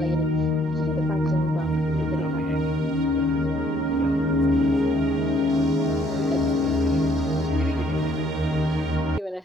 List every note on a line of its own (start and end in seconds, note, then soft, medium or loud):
0.00 9.18 D#2 medium
0.00 9.18 D#3 medium
0.00 1.77 A#3 medium
0.00 0.12 F#4 medium
0.00 9.18 A#4 medium
0.00 0.12 D#5 medium
0.13 9.18 C#4 medium
2.01 9.18 G#4 medium
3.27 7.96 E5 medium
7.97 9.18 A#3 medium